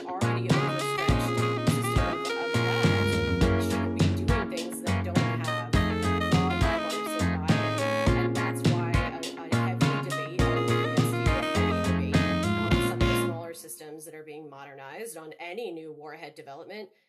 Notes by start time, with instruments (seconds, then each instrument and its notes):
Already playing: reed electric piano C4 C#4 F4 G#4
0.09 muted clean electric guitar stroke
0.21 cello A#2, clean electric guitar A#2 F3 G#3 C#4, closed hi-hat
0.37 muted clean electric guitar stroke
0.49 clean electric guitar A#2 F3 G#3 C#4, cello C#3, tenor saxophone G#4, snare, closed hi-hat
0.68 tenor saxophone D#4
0.79 tenor saxophone G#4, muted clean electric guitar stroke, closed hi-hat
0.95 tenor saxophone G#4, muted clean electric guitar stroke
1.08 cello A#2, clean electric guitar A#2 F3 G#3 C#4, reed electric piano C4 C#4 F4 G#4, kick, closed hi-hat
1.12 tenor saxophone D#4
1.27 tenor saxophone G#4
1.38 cello A#2, clean electric guitar A#2 F3 G#3 C#4, closed hi-hat
1.42 tenor saxophone G#4
1.53 muted clean electric guitar stroke
1.57 tenor saxophone D#4
1.67 cello A#2, muted clean electric guitar stroke, snare, closed hi-hat
1.71 tenor saxophone G#4
1.82 tenor saxophone G#4, muted clean electric guitar stroke
1.96 clean electric guitar A#2 F3 G#3 C#4, tenor saxophone D#4, kick, closed hi-hat
2.12 tenor saxophone G#4, muted clean electric guitar stroke
2.25 closed hi-hat
2.29 tenor saxophone A#4
2.40 muted clean electric guitar stroke
2.54 clean electric guitar A#2 F3 G#3 C#4, cello A#2, closed hi-hat
2.69 muted clean electric guitar stroke
2.83 cello G2, clean electric guitar A#2 F3 G#3 C#4, reed electric piano C4 C#4 F4 G#4, snare, closed hi-hat
2.99 cello C#2
3.12 cello D#2, muted clean electric guitar stroke, closed hi-hat
3.27 cello F2, muted clean electric guitar stroke
3.41 cello F#2, clean electric guitar F#2 E3 A#3 C#4, reed electric piano A#3 C#4 E4 G#4, kick, closed hi-hat
3.70 clean electric guitar F#2 E3 A#3 C#4, cello F#2, closed hi-hat
3.85 muted clean electric guitar stroke
3.99 cello F#2, muted clean electric guitar stroke, snare, closed hi-hat
4.14 muted clean electric guitar stroke
4.28 clean electric guitar F#2 E3 A#3 C#4, kick, closed hi-hat
4.43 muted clean electric guitar stroke
4.57 closed hi-hat
4.72 muted clean electric guitar stroke
4.86 clean electric guitar F#2 E3 A#3 C#4, cello F#2, closed hi-hat
5.01 muted clean electric guitar stroke
5.15 clean electric guitar F#2 E3 A#3 C#4, cello A#2, snare, closed hi-hat
5.44 tenor saxophone D#5, muted clean electric guitar stroke, closed hi-hat
5.60 muted clean electric guitar stroke
5.73 cello F2, clean electric guitar F3 A3 D#4 G#4, reed electric piano A3 C4 D#4 G#4, tenor saxophone D#5, kick, closed hi-hat
5.91 tenor saxophone A4
6.02 cello F2, clean electric guitar F3 A3 D#4 G#4, tenor saxophone G#4, closed hi-hat
6.18 tenor saxophone D#5, muted clean electric guitar stroke
6.32 cello F2, tenor saxophone G#4, muted clean electric guitar stroke, snare, closed hi-hat
6.47 tenor saxophone F4, muted clean electric guitar stroke
6.61 clean electric guitar F3 A3 D#4 G#4, tenor saxophone E4, kick, closed hi-hat
6.76 tenor saxophone D#4, muted clean electric guitar stroke
6.90 tenor saxophone G#4, closed hi-hat
7.06 tenor saxophone D#4, muted clean electric guitar stroke
7.19 cello F2, clean electric guitar F3 A3 D#4 G#4, closed hi-hat
7.35 muted clean electric guitar stroke
7.48 cello A2, clean electric guitar F3 A3 D#4 G#4, reed electric piano A3 C4 D#4 G#4, tenor saxophone D#4, snare, closed hi-hat
7.78 tenor saxophone C#4, muted clean electric guitar stroke, closed hi-hat
7.92 muted clean electric guitar stroke
8.06 cello A#2, clean electric guitar A#2 G#3 C#4 F4, reed electric piano C4 C#4 F4 G#4, kick, closed hi-hat
8.35 clean electric guitar A#2 G#3 C#4 F4, cello A#2, closed hi-hat
8.51 muted clean electric guitar stroke
8.64 cello A#2, muted clean electric guitar stroke, snare, closed hi-hat
8.79 muted clean electric guitar stroke
8.93 clean electric guitar A#2 G#3 C#4 F4, kick, closed hi-hat
9.08 muted clean electric guitar stroke
9.23 closed hi-hat
9.37 muted clean electric guitar stroke
9.51 clean electric guitar A#2 G#3 C#4 F4, cello A#2, closed hi-hat
9.67 muted clean electric guitar stroke
9.81 clean electric guitar A#2 G#3 C#4 F4, cello C#3, snare, closed hi-hat
10.10 tenor saxophone D#5, muted clean electric guitar stroke, closed hi-hat
10.26 muted clean electric guitar stroke
10.38 clean electric guitar A#2 G#3 C#4 F4, cello A#2, reed electric piano C4 C#4 F4 A#4, tenor saxophone D#5, kick, closed hi-hat
10.56 tenor saxophone G#4
10.68 clean electric guitar A#2 G#3 C#4 F4, cello A#2, tenor saxophone G#4, closed hi-hat
10.83 tenor saxophone D#5, muted clean electric guitar stroke
10.97 cello A#2, tenor saxophone G#4, muted clean electric guitar stroke, snare, closed hi-hat
11.12 tenor saxophone F4, muted clean electric guitar stroke
11.26 clean electric guitar A#2 G#3 C#4 F4, tenor saxophone D#4, kick, closed hi-hat
11.41 tenor saxophone D#4, muted clean electric guitar stroke
11.54 cello F2, clean electric guitar F3 A3 D#4 G#4, reed electric piano A3 C4 D#4 G#4, tenor saxophone G#4, closed hi-hat
11.70 tenor saxophone D#4, muted clean electric guitar stroke
11.83 cello F2, clean electric guitar F3 A3 D#4 G#4, closed hi-hat
11.99 muted clean electric guitar stroke
12.12 cello F2, clean electric guitar F3 A3 D#4 G#4, tenor saxophone D#4, snare, closed hi-hat
12.28 cello F2
12.43 cello G#2, tenor saxophone F4, muted clean electric guitar stroke, closed hi-hat
12.57 cello A2, muted clean electric guitar stroke
12.71 clean electric guitar A#2 G#3 C#4 F4, cello A#2, reed electric piano G#3 C4 C#4 F4, tenor saxophone F4, kick, snare
13.00 clean electric guitar A#2 G#3 C#4 F4, cello A#2, reed electric piano G#3 C4 C#4 F4, tenor saxophone F4, kick, crash